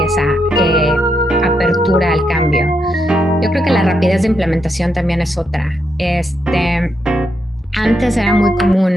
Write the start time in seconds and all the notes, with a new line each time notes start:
Already playing: F1 G#4
0.51 G#3 D4 F4
0.56 A#4
0.69 B1
1.30 G#3 D4 F4
1.69 F#2
1.88 D2
1.94 G#4
2.35 F4
2.53 F4
2.88 E2
2.94 D#4
3.07 F2 F3 A3 D#4 G4
3.69 F3 A3 D#4 G4
4.27 C2
5.46 D2
6.06 C#2
6.46 D3 A#3 C4 F#4
6.65 A#1
7.06 D3 A#3 C4 F#4
7.64 F#1
7.84 G1 F3 A#3 D4
8.26 F4